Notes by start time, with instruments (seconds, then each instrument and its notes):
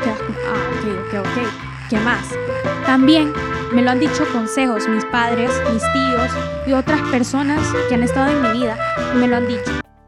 0.01 clarinet C5, high timbale, short guiro
0.19 fingered electric bass C2, clarinet A4, high conga, high timbale, long guiro
0.36 clarinet B4
0.54 fingered electric bass C2, transistor combo organ C4 E4 A4, high conga, high timbale, short guiro
0.72 clarinet A4, high conga, high timbale, short guiro
0.90 fingered electric bass A1, high conga, high timbale, long guiro
1.25 transistor combo organ C4 E4 A4, high conga, high timbale, short guiro
1.42 high timbale, short guiro
1.59 fingered electric bass C2, high conga, high timbale, long guiro
1.94 fingered electric bass C2, transistor combo organ C4 E4 A4, high conga, high timbale, low timbale, short guiro
2.12 high timbale, short guiro
2.30 fingered electric bass A1, clarinet B4, high conga, high timbale, long guiro
2.47 clarinet C5, high conga
2.64 transistor combo organ C4 E4 A4, clarinet D5, high conga, high timbale, short guiro
2.82 clarinet E5, high timbale, short guiro
3.00 fingered electric bass C2, clarinet C5, high conga, high timbale, long guiro
3.19 clarinet A4
3.35 fingered electric bass C2, transistor combo organ C4 E4 A4, high conga, high timbale, short guiro
3.53 clarinet A4, high conga, high timbale, short guiro
3.70 fingered electric bass A1, clarinet C5, high conga, high timbale, long guiro
3.89 clarinet B4
4.05 transistor combo organ C4 E4 A4, clarinet B4, high conga, high timbale, short guiro
4.23 clarinet A4, high timbale, short guiro
4.76 transistor combo organ C4 E4 A4
4.95 clarinet A4
5.12 fingered electric bass A1, high conga, long guiro
5.30 clarinet B4
5.46 fingered electric bass E2, transistor combo organ C4 E4 A4, clarinet C5, high conga, short guiro
5.64 clarinet D5, short guiro
5.82 fingered electric bass E2, clarinet E5, high conga, long guiro
6.16 fingered electric bass E2, transistor combo organ C4 E4 A4, clarinet E5, high conga, short guiro
6.35 clarinet D5, short guiro
6.52 fingered electric bass D2, high conga, long guiro
6.86 fingered electric bass A1, transistor combo organ D4 F4 A4, high conga, short guiro
7.05 short guiro
7.22 fingered electric bass A1, high conga, long guiro
7.56 fingered electric bass A1, transistor combo organ D4 F4 A4, high conga, low conga, short guiro
7.74 clarinet B4, short guiro
7.91 fingered electric bass E2, high conga, long guiro
8.08 clarinet C5
8.25 fingered electric bass B1, transistor combo organ B3 E4 G#4, clarinet D5, high conga, short guiro
8.43 clarinet E5, short guiro
8.61 fingered electric bass B1, clarinet D5, high conga, long guiro
8.79 clarinet E5
8.96 fingered electric bass B1, transistor combo organ B3 E4 G#4, clarinet D5, high conga, short guiro
9.14 clarinet B4, short guiro
9.31 fingered electric bass G2, high conga, long guiro
9.66 fingered electric bass D2, transistor combo organ B3 D4 G4, high conga, short guiro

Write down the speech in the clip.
quedas como, ah, ok, ok, ok. ¿Qué más? También me lo han dicho consejos mis padres, mis tíos y otras personas que han estado en mi vida y me lo han dicho.